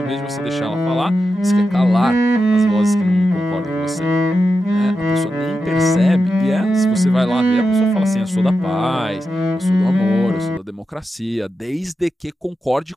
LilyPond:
\new Staff \with { instrumentName = "Cello" } { \clef bass \time 4/4 \key e \mixolydian \tempo 4 = 91 cis8 d8 e8 fis8 gis8 fis8 b8 a8 | gis8 fis8 e8 d8 e8 fis8 gis8 e8 | \key fis \phrygian d8 e8 fis8 g8 a8 fis8 b8 a8 | g8 fis8 e8 d8 e8 fis8 g8 e8 | }